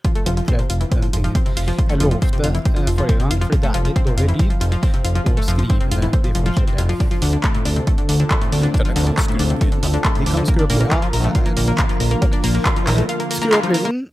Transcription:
<<
  \new Staff \with { instrumentName = "Analog synth pad" } { \time 4/4 \key f \major \tempo 4 = 138 << { r1 | r1 | r1 | r1 |
<a c' a'>1~ | <a c' a'>1 | <f bes bes'>1~ | <f bes bes'>1 | } \\ { r1 | r1 | r1 | r1 |
<d f'>1~ | <d f'>1~ | <d f'>1~ | <d f'>1 | } >> }
  \new Staff \with { instrumentName = "Synth pluck" } { \clef bass \time 4/4 \key f \major f16 a16 f16 f16 c'16 c16 f'16 e16 c'16 f16 f16 f16 c'16 c16 f'16 f16 | f16 a16 f16 f16 c'16 c16 f'16 e16 c'16 f16 f16 f16 c'16 c16 f'16 f16 | f16 a16 f16 f16 c'16 c16 f'16 e16 c'16 f16 f16 f16 c'16 c16 f'16 f16 | f16 a16 f16 f16 c'16 c16 f'16 e16 c'16 f16 f16 f16 c'16 c16 f'16 f16 |
d16 f16 d16 d16 a16 a,16 d'16 c16 a16 d16 d16 d16 a16 a,16 d'16 d16 | d16 f16 d16 d16 a16 a,16 d'16 c16 a16 d16 d16 d16 a16 a,16 d'16 d16 | bes16 d'16 bes16 bes16 f'16 f16 bes'16 a16 f'16 bes16 bes16 bes16 f'16 f16 bes'16 bes16 | bes16 d'16 bes16 bes16 f'16 f16 bes'16 a16 f'16 bes16 bes16 bes16 f'16 f16 bes'16 bes16 | }
  \new Staff \with { instrumentName = "Analog synth bass" } { \clef bass \time 4/4 \key f \major r8 f,,8 r8 f,,8 r8 f,,8 r8 f,,8 | r8 f,,8 r8 f,,8 r8 f,,8 r8 f,,8 | r8 f,,8 r8 f,,8 r8 f,,8 r8 f,,8 | r8 f,,8 r8 f,,8 r8 f,,8 r8 f,,8 |
r8 d,8 r8 d,8 r8 d,8 r8 d,8 | r8 d,8 r8 d,8 r8 d,8 r8 d,8 | r8 bes,,8 r8 bes,,8 r8 bes,,8 r8 bes,,8 | r8 bes,,8 r8 bes,,8 r2 | }
  \new DrumStaff \with { instrumentName = "Drums" } \drummode { \time 4/4 <hh bd>16 hh16 hh16 hh16 <hh bd>16 hh16 hh16 hh16 <hh bd>16 hh16 hh16 hh16 <hh bd>16 hh16 hh16 hh16 | <hh bd>16 hh16 hh16 hh16 <hh bd>16 hh16 hh16 hh16 <hh bd>16 hh16 hh16 hh16 <hh bd>16 hh16 hh16 hh16 | <hh bd>16 hh16 hh16 hh16 <hh bd>16 hh16 hh16 hh16 <hh bd>16 hh16 hh16 hh16 <hh bd>16 hh16 hh16 hh16 | <hh bd>16 hh16 hh16 hh16 <hh bd>16 hh16 hh16 hh16 <hh bd>16 hh16 hh16 hh16 <hh bd>16 hh16 hh16 hh16 |
<hh bd>16 hh16 hho16 hh16 <hc hh bd>16 hh16 hho16 hh16 <hh bd>16 hh16 hho16 hh16 <hc hh bd>16 hh16 hho16 hh16 | <hh bd>16 hh16 hho16 hh16 <hc hh bd>16 hh16 hho16 hh16 <hh bd>16 hh16 hho16 hh16 <hc hh bd>16 hh16 hho16 hh16 | <hh bd>16 hh16 hho16 hh16 <hc hh bd>16 hh16 hho16 hh16 <hh bd>16 hh16 hho16 hh16 <hc hh bd>16 hh16 hho16 hh16 | <hh bd>16 hh16 hho16 hh16 <hc hh bd>16 hh16 <hc hho>16 hh16 hh16 hh16 hho16 hh16 <hc hh>16 hh16 hho16 hh16 | }
>>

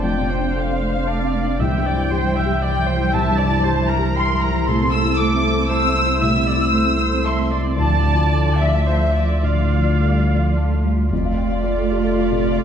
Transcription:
<<
  \new Staff \with { instrumentName = "Violin section" } { \time 3/4 \key d \minor \tempo 4 = 115 g''4 f''2 | g''2 g''4 | a''4. bes''8 c'''8 bes''8 | c'''8 e'''8 d'''4 e'''4 |
e'''2 c'''8 r8 | a''4. e''4. | d''2 r4 | d''2. | }
  \new Staff \with { instrumentName = "Viola" } { \time 3/4 \key d \minor d''8 c''4. d''4 | e''8 d''8 c''8 e''8 d''8 c''8 | e''8 d''8 c''8 bes'4. | a'2 c''4 |
e''8 d''8 c''4 e''8 d''8~ | d''2 c''8 d''8 | f''2~ f''8 r8 | f'2. | }
  \new Staff \with { instrumentName = "Felt piano" } { \time 3/4 \key d \minor \tuplet 3/2 { <f, d'>8 c8 d'8 a'8 f''8 d''8 a''8 f''8 d'8 } | \tuplet 3/2 { c,8 g,8 e'8 g'8 e''8 g'8 g''8 e''8 e'8 } | \tuplet 3/2 { c,8 g,8 e'8 g'8 e''8 g'8 g''8 e''8 e'8 } | \tuplet 3/2 { c,8 c8 e'8 a'8 e''8 a'8 a''8 e''8 e'8 } |
\tuplet 3/2 { c,8 c8 e'8 a'8 e''8 a'8 a''8 e''8 e'8 } | \tuplet 3/2 { d,8 a,8 f'8 a'8 d''8 f''8 a''8 d''8 f'8 } | \tuplet 3/2 { d,8 a,8 f'8 a'8 d''8 f''8 a''8 d''8 f'8 } | f,16 f''16 g''16 f''16 d''16 a'16 g'16 a'16 f'16 c16 d''16 a'16 | }
  \new Staff \with { instrumentName = "String section" } { \time 3/4 \key d \minor << { <f' d''>2. | <e' c''>2.~ | <e' c''>2.~ | <e' c''>2.~ |
<e' c''>2. | <f' d''>2.~ | <f' d''>2. | <f' d''>2. | } \\ { a2. | g2.~ | g2. | a2.~ |
a2.~ | a2.~ | a2. | a2. | } >> }
  \new Staff \with { instrumentName = "Cello" } { \clef bass \time 3/4 \key d \minor a16 c'16 a16 c'16 a16 c'16 a16 c'16 a16 c'16 a16 c'16 | e16 g16 e16 g16 e16 g16 e16 g16 e16 g16 e16 g16 | e16 g16 e16 g16 e16 g16 e16 g16 e16 g16 e16 g16 | a16 c'16 a16 c'16 a16 c'16 a16 c'16 a16 c'16 a16 c'16 |
a16 c'16 a16 c'16 a16 c'16 a16 c'16 a16 c'16 a16 c'16 | f16 d16 f16 d16 f16 d16 f16 d16 f16 d16 f16 d16 | f16 d16 f16 d16 g8 f8 a8 g8 | a2. | }
  \new Staff \with { instrumentName = "Sub bass" } { \clef bass \time 3/4 \key d \minor f,,2. | c,2.~ | c,2.~ | c,2.~ |
c,2. | d,2.~ | d,2. | f,,2. | }
>>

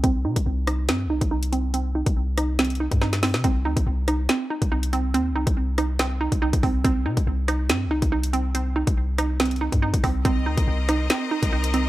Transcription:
<<
  \new Staff \with { instrumentName = "String section" } { \time 4/4 \key c \minor \tempo 4 = 141 r1 | r1 | r1 | r1 |
r1 | r1 | <c' bes' ees''>1 | }
  \new Staff \with { instrumentName = "Synth pluck" } { \time 4/4 \key c \minor c'8 ees'4 ees'8 c'8 ees'8 ees'8 c'8 | c'8 ees'4 ees'8 c'8 ees'8 ees'8 c'8 | c'8 ees'4 ees'8 c'8 ees'8 ees'8 c'8 | c'8 ees'4 ees'8 c'8 ees'8 ees'8 c'8 |
c'8 ees'4 ees'8 c'8 ees'8 ees'8 c'8 | c'8 ees'4 ees'8 c'8 ees'8 ees'8 c'8 | c'8 ees'4 ees'8 c'8 ees'8 ees'8 c'8 | }
  \new Staff \with { instrumentName = "808-style bass" } { \clef bass \time 4/4 \key c \minor c,8 c16 c,16 c,4 g,16. c,16. c,4~ c,16~ | c,8. c,2 g,4 c16 | c,8 d,16 c,16 c,4 r8. c,4~ c,16 | ees,16. c,16. c,2 c,8 c,16 c,8 |
c,8 c16 c,16 c,4 g,16. c,16. c,4~ c,16~ | c,8. c,2 g,8 c,16 c,8 | c,8 d,16 c,16 c,4 r8. c,4~ c,16 | }
  \new DrumStaff \with { instrumentName = "Drums" } \drummode { \time 4/4 <hh bd>8. <hh bd>16 r8 <hh ss>8 <hh sn>8. <hh bd>16 r16 hh16 hh8 | hh8. <hh bd>16 r8 <hh ss>8 <hh sn>32 hh32 hh32 hh16. <hh bd>16 sn16 <hh sn>16 <hho sn>16 sn16 | <hh bd>8. <hh bd>16 r8 <hh ss>8 <hh sn>8. <hh bd>16 r16 hh16 hh8 | hh8. <hh bd>16 r8 <hh ss>8 <hh sn>8. <hh bd>16 r16 <hh bd>16 <hho bd>8 |
<hh bd>8. <hh bd>16 r8 <hh ss>8 <hh sn>8. <hh bd>16 r16 hh16 hh8 | hh8. <hh bd>16 r8 <hh ss>8 <hh sn>32 hh32 hh32 hh16. <hh bd>16 r16 <hh bd>16 <hho bd ss>8 | <hh bd>8. <hh bd>16 r8 <hh ss>8 <hh sn>8. <hh bd>16 r16 hh16 hh8 | }
>>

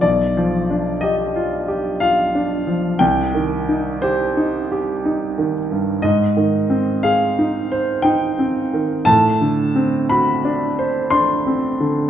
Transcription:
\new Staff \with { instrumentName = "Grand piano" } { \time 3/4 \key aes \lydian \tempo 4 = 59 << { d''4 ees''4 f''4 | g''4 c''4. r8 | ees''4 f''4 g''4 | a''4 b''4 c'''4 | } \\ { \tuplet 3/2 { b,,8 f8 d'8 g'8 f'8 g'8 f'8 d'8 f8 } | \tuplet 3/2 { c,8 ees8 ees'8 g'8 ees'8 g'8 ees'8 ees8 g,8 } | \tuplet 3/2 { aes,8 ees8 c'8 aes'8 ees'8 c''8 ees'8 c'8 ees8 } | \tuplet 3/2 { a,8 d8 c'8 fis'8 d'8 c''8 d'8 c'8 d8 } | } >> }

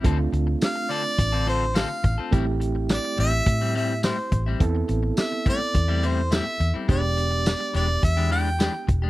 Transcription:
<<
  \new Staff \with { instrumentName = "Harmonica" } { \time 4/4 \key a \minor \tempo 4 = 105 r4 f''8 d''4 c''8 f''8. r16 | r4 d''8 e''4 e''8 c''8. r16 | r4 e''8 d''4 c''8 e''8. r16 | d''4. d''8 e''8 g''4 r8 | }
  \new Staff \with { instrumentName = "Reed electric piano" } { \time 4/4 \key a \minor <a c' d' f'>1 | <a c' e' g'>1 | <b c' e' a'>1 | <gis b d' g'>1 | }
  \new Staff \with { instrumentName = "Clean electric guitar" } { \time 4/4 \key a \minor <d c' f' a'>16 r4 r16 <d c' f' a'>16 r8 <d c' f' a'>16 <d c' f' a'>16 r16 <d c' f' a'>16 r8 <c' f' a'>16 | <a, g c' e'>16 r4 r16 <a, g c' e'>16 r8 <a, g c' e'>16 <a, g c' e'>16 r16 <a, g c' e'>16 r8 <g c' e'>16 | r4. <a, g c' e'>16 r8 <a, g c' e'>16 <a, g c' e'>16 r16 <a, g c' e'>16 r8 <g c' e'>16 | <e gis d' g'>16 r4 r16 <e gis d' g'>16 r8 <e gis d' g'>16 <e gis d' g'>16 r16 <e gis d' g'>16 r8 <gis d' g'>16 | }
  \new Staff \with { instrumentName = "Fingered electric bass" } { \clef bass \time 4/4 \key a \minor d,8 d,8 r4 a,,4. a,,16 r16 | a,,4. a,,8 a,4. a,,8 | e,8 a,,8 r4 e,4. e,16 r16 | e,,4. e,,8 e,4. e,,8 | }
  \new DrumStaff \with { instrumentName = "Drums" } \drummode { \time 4/4 <hh bd>8 hh8 <hh sn tamb>8 hh8 <hh bd>8 hh8 <hh sn tamb>8 <hh bd>8 | <hh bd>8 hh8 <hh sn tamb>8 hh8 <hh bd>8 hh8 <hh sn tamb>8 <hh bd>8 | <hh bd>8 hh8 <hh sn tamb>8 <hh bd>8 <hh bd>8 hh8 <hh sn tamb>8 hh8 | <hh bd>8 hh8 <hh sn tamb>8 hh8 <hh bd>8 hh8 <hh sn tamb>8 <hh bd>8 | }
>>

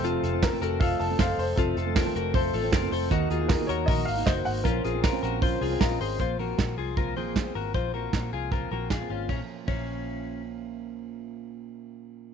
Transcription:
<<
  \new Staff \with { instrumentName = "Upright piano" } { \time 4/4 \key bes \minor \tempo 4 = 155 r4 bes'8 a'8 f''8 a''8 f''8 c''8 | a'2 r2 | r4 bes'8 des''8 ees''8 f''8 ees''8 ges''8 | bes'2 r2 |
r1 | r1 | r1 | r1 | }
  \new Staff \with { instrumentName = "Synth keys" } { \time 4/4 \key bes \minor <c' f' a' c''>8 r8 <c' a'>8 r8 <c' f' a' ees''>8 r8 <c' f' a' ees''>8 r8 | <c' f' a' c''>8 r8 <c' f' a' c''>8 r8 <c' f' a' c''>8 r8 <c' f' a' c''>8 r8 | <ees' ges' bes' ees''>8 r8 <ees' ges' bes' ees''>8 r8 <ees' ges' bes' ees''>8 r8 <ees' ges' bes' ees''>8 r8 | <des' f' bes' c''>8 r8 <des' f' bes' c''>8 r8 <des' f' bes' c''>8 r8 <des' f' bes' ees''>8 r8 |
r1 | r1 | r1 | r1 | }
  \new Staff \with { instrumentName = "Clean electric guitar" } { \time 4/4 \key bes \minor <c' f'>8 <f' a'>4 <ges' bes'>8 <f' a'>4 <a' c''>4 | <c' f'>8 <f' a'>8 <f' bes'>8 <ges' bes'>8 <a' c''>8 <f' a'>8 <f' bes'>8 <a' c''>8 | <ees' ges'>8 <f' aes'>4 <ges' bes'>8 <ges' bes'>4 <ges' c''>4 | <des' f'>8 <f' aes'>8 <f' bes'>8 <ges' bes'>8 <f' c''>8 <f' aes'>8 <f' bes'>8 <aes' c''>8 |
<f' c''>8 <ges' bes'>4 <f' aes'>8 <f' bes'>8 <aes' c''>4 <ges' bes'>8 | <f' c''>8 <ges' bes'>4 <f' aes'>8 <f' bes'>8 <ges' bes'>8 <f' aes'>8 <des' f'>8 | des'8 r8 des'2 r4 | r1 | }
  \new Staff \with { instrumentName = "Steel-string acoustic guitar" } { \time 4/4 \key bes \minor <f, c f a c' a'>8. <f a c' a'>8 <f, c f a c' a'>8. <f a c' a'>8. <f a c' a'>8 <f a c' a'>8. | <f a c' a'>8. <f a c' a'>8 <f, c f a c' a'>8. <f a c' a'>8. <f a c' a'>8 <f a c' a'>8. | <ees bes ees' ges'>8. <bes ees' ges'>8 <ees bes ees' ges'>8. <ees bes ees' ges'>8. <bes ees' ges'>8 <bes ees' ges'>8. | <f c' des' f'>8. <c' des' f'>8 <bes, f c' des' f'>8. <f c' des' f'>8. <c' des' f'>8 <c' des' f'>8. |
<f bes c' f'>8 <f bes c' f'>8 <f bes c' f'>4 <bes, f bes c' f'>8 <bes, f bes c' f'>8. <bes c' f'>8. | <f bes c' f'>8 <f bes c' f'>8 <f bes c' f'>4 <bes, f bes c' f'>8 <bes, f bes c' f'>8. <bes c' f'>8. | <bes, f bes des' f'>16 r8. <bes, f bes des' f'>2.~ | <bes, f bes des' f'>1 | }
  \new Staff \with { instrumentName = "Fingered electric bass" } { \clef bass \time 4/4 \key bes \minor f,,8 f,,8. r16 f,,4 f,,8 ges,,8 f,,8 | f,,8 f,,8. r16 f,,4 a,,8 ges,,8 f,,8 | ees,8 ees,8. r16 ees,8 bes,,8 aes,,8 ges,,8 aes,,8 | bes,,8 bes,,8. r16 bes,,4 c,8 bes,,8 aes,,8 |
bes,,4 bes,8 c,4 bes,,4 aes,,8 | bes,,4 bes,8 c,4 bes,,4 aes,,8 | bes,,8 r8 bes,,2.~ | bes,,1 | }
  \new DrumStaff \with { instrumentName = "Drums" } \drummode { \time 4/4 <hho hhp>8 <hho hhp>8 <hho hhp bd sn>8 <hho hhp>8 <hho hhp bd>8 <hho hhp>8 <hho hhp bd sn>8 <hho hhp>8 | <hho hhp bd>8 <hho hhp>8 <hho hhp bd sn>8 <hho hhp>8 <hho hhp bd>8 <hho hhp>8 <hho hhp bd sn>8 <hho hhp>8 | <hho hhp bd>8 <hho hhp>8 <hho hhp bd sn>8 <hho hhp>8 <hho hhp bd>8 <hho hhp>8 <hho hhp bd sn>8 <hho hhp>8 | <hho hhp bd>8 <hho hhp>8 <hho hhp bd sn>8 <hho hhp>8 <hho hhp bd>8 <hho hhp>8 <hho hhp bd sn>8 <hho hhp>8 |
<hh bd>8 hho8 <bd sn>8 hho8 <hh bd>8 hho8 <bd sn>8 hho8 | <hh bd>4 <bd sn>4 <hh bd>4 <bd sn>4 | <bd cymr>4 <bd cymr>4 r4 r4 | r4 r4 r4 r4 | }
>>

